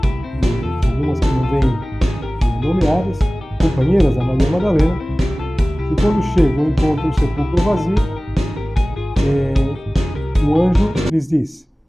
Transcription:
0.03 C2 E4 G4, kick, closed hi-hat
0.23 C4 E4
0.33 C2
0.43 A1 E4 G4, kick, snare, closed hi-hat
0.63 E2 F4 A4
0.82 C2 E4 G4, kick, closed hi-hat
1.03 E2 E4 G4
1.22 C2 E4 A4, kick, snare, closed hi-hat
1.43 B1 F4 A4
1.62 G#1 D#4 A#4, kick, closed hi-hat
1.82 D#4 G4
1.92 G#1
2.01 G#1 D#4 G#4, kick, snare, closed hi-hat
2.22 G#1 G4 A#4
2.41 A#1 D#4 G#4, kick, closed hi-hat
2.61 G#1 F4 G#4
2.81 G1 D#4 A#4, kick, snare, closed hi-hat
3.01 G1
3.21 G#1 D#4 G#4, kick, closed hi-hat
3.41 D#4 G4
3.51 G#1
3.60 F1 D#4 G#4, kick, snare, closed hi-hat
3.80 C2 G4 A#4
4.00 G#1 D#4 G#4, kick, closed hi-hat
4.20 A#1 F4 G#4
4.40 G#1 D#4 A#4, kick, snare, closed hi-hat
4.60 G1 G4 A#4
4.79 C2 E4 G4, kick, closed hi-hat
5.00 C4 E4
5.09 C2
5.19 C2 E4 G4, kick, snare, closed hi-hat
5.38 C2 F4 A4
5.58 D2 E4 G4, kick, closed hi-hat
5.78 C2 E4 G4
5.98 B1 E4 A4, kick, snare, closed hi-hat
6.18 B1
6.38 C2 E4 G4, kick, closed hi-hat
6.58 C4 E4
6.68 C2
6.78 G1 E4 G4, kick, snare, closed hi-hat
6.98 C2 F4 A4
7.17 A1 E4 G4, kick, closed hi-hat
7.37 C2 E4 G4
7.57 B1 E4 A4, kick, snare, closed hi-hat
7.77 A1 F4 A4
7.97 G#1 D#4 A#4, kick, closed hi-hat
8.17 D#4 G4
8.27 G#1
8.37 G#1 D#4 G#4, kick, snare, closed hi-hat
8.56 G#1 G4 A#4
8.76 A#1 D#4 G#4, kick, closed hi-hat
8.96 G#1 F4 G#4
9.16 G1 D#4 A#4, kick, snare, closed hi-hat
9.36 G1
9.56 G#1 D#4 G#4, kick, closed hi-hat
9.75 D#4 G4
9.86 G#1
9.95 F1 D#4 G#4, kick, snare, closed hi-hat
10.15 C2 G4 A#4
10.35 G#1 D#4 G#4, kick, closed hi-hat
10.55 A#1 F4 G#4
10.75 G#1 D#4 A#4, kick, snare
10.95 G1 G4 A#4, snare
11.05 snare

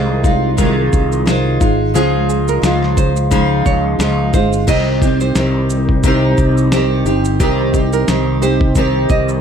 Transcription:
Already playing: C2 D#3 G#3 D#4 F4 C5
0.23 G#3 D#4 F4, kick, shaker
0.57 C3 D#3 G#3 D#4 F4, kick, shaker
0.93 C2, kick, shaker
1.12 shaker
1.26 D#3 G#3 D#4 F4 C5, snare, shaker
1.60 G#1 G#3 D#4 F4, kick, shaker
1.94 C#2 C#3 F3 G#3 D#4 F4 G#4, shaker
2.29 shaker
2.48 A#4, shaker
2.62 C#2 F3 G#3 D#4 F4, snare, shaker
2.83 snare
2.97 C5, kick, shaker
3.16 shaker
3.31 C#3 F3 G#3 D#4 F4, kick, shaker
3.66 C#2 C#5, kick, shaker
3.98 C#2 F3 G#3 D#4 F4, snare, shaker
4.33 G1 G#3 D#4 F4 C5, kick, shaker
4.53 shaker
4.67 C2 C3 D#3 C4 D#4 G4 D#5, kick, crash, shaker
5.02 C4 D#4 G4, kick, shaker
5.20 C5, shaker
5.35 C2 D#3 C4 D#4 G4, snare, shaker
5.70 shaker
5.89 kick
6.03 C3 D#3 C4 D#4 G4, kick, shaker
6.38 C2, kick, shaker
6.58 shaker
6.72 D#3 C4 D#4 G4 C5, snare, shaker
7.05 G1 C4 D#4 G4, shaker
7.25 shaker
7.40 C2 C3 D#3 C4 D#4 G4, kick, shaker
7.73 C4 D#4 G4, kick, shaker
7.93 A#4, shaker
8.08 C2 D#3 C4 D#4 G4, snare, shaker
8.42 C4 D#4 G4 C5, shaker
8.61 kick
8.75 C3 D#3 C4 D#4 G4, kick, shaker
9.09 C2 D#5, kick, shaker
9.29 shaker

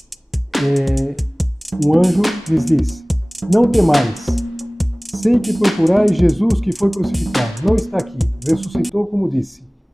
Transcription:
0.12 closed hi-hat
0.34 kick, closed hi-hat
0.55 snare, closed hi-hat
0.76 closed hi-hat
0.87 kick, closed hi-hat
0.97 closed hi-hat
1.19 kick, closed hi-hat
1.40 kick, closed hi-hat
1.61 closed hi-hat
1.65 closed hi-hat
1.68 closed hi-hat
1.72 low conga
1.82 closed hi-hat
1.93 high conga, low conga
2.04 open hi-hat
2.15 low conga
2.25 snare, clap, closed hi-hat
2.46 closed hi-hat
2.57 high conga
2.67 closed hi-hat
2.79 kick
2.89 closed hi-hat
3.10 kick, closed hi-hat
3.31 closed hi-hat
3.35 closed hi-hat
3.38 closed hi-hat, low conga
3.53 closed hi-hat
3.63 high conga, low conga
3.74 kick, open hi-hat
3.84 low conga
3.95 snare, clap, closed hi-hat
4.17 closed hi-hat
4.28 kick, high conga
4.38 closed hi-hat
4.59 closed hi-hat
4.80 kick, closed hi-hat
5.02 closed hi-hat
5.05 closed hi-hat
5.09 closed hi-hat
5.13 low conga
5.23 closed hi-hat
5.34 high conga, low conga
5.44 open hi-hat
5.55 low conga
5.65 snare, clap, closed hi-hat
5.87 closed hi-hat
5.96 high conga
6.08 closed hi-hat
6.19 kick
6.29 closed hi-hat
6.50 kick, closed hi-hat
6.72 closed hi-hat
6.75 closed hi-hat
6.79 closed hi-hat
6.83 low conga
6.93 closed hi-hat
7.04 high conga, low conga
7.14 kick, open hi-hat
7.26 low conga
7.36 snare, clap, closed hi-hat
7.57 closed hi-hat
7.68 kick, high conga
7.78 closed hi-hat
8.00 closed hi-hat
8.21 kick, closed hi-hat
8.42 closed hi-hat
8.46 closed hi-hat
8.49 closed hi-hat, low conga
8.63 closed hi-hat
8.75 high conga, low conga
8.85 open hi-hat

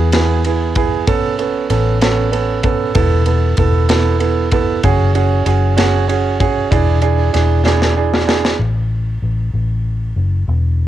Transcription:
Already playing: E2
0.12 B3 E4 G#4, snare, ride
0.44 B3 E4 G#4, ride
0.75 B3 E4 G#4, kick, ride
1.07 A1 B3 C#4 A4, kick, ride
1.38 B3 C#4 A4, ride
1.70 A1 B3 C#4 A4, ride
2.01 B3 C#4 A4, snare, ride
2.32 B3 C#4 A4, ride
2.63 B3 C#4 A4, kick, ride
2.94 E1 B3 E4 A4, kick, ride
3.26 B3 E4 A4, ride
3.57 E1 B3 E4 A4, kick, ride
3.89 B3 E4 A4, snare, ride
4.20 B3 E4 A4, ride
4.51 B3 E4 A4, kick, ride
4.83 F#1 C#4 F#4 G#4, kick, ride
5.15 C#4 F#4 G#4, ride
5.45 F#1 C#4 F#4 G#4, ride
5.77 C#4 F#4 G#4, snare, ride
6.08 C#4 F#4 G#4, ride
6.40 C#4 F#4 G#4, kick, ride
6.71 E1 D4 E4 G#4, kick, ride
7.02 D4 E4 G#4, ride
7.33 E1 D4 E4 G#4, snare, ride
7.65 D4 E4 G#4, snare
7.82 snare
7.96 D4 E4 G#4
8.14 snare
8.27 D4 E4 G#4, snare
8.45 snare
8.59 A1
9.22 A1
9.54 A1
10.16 F#1
10.48 E1

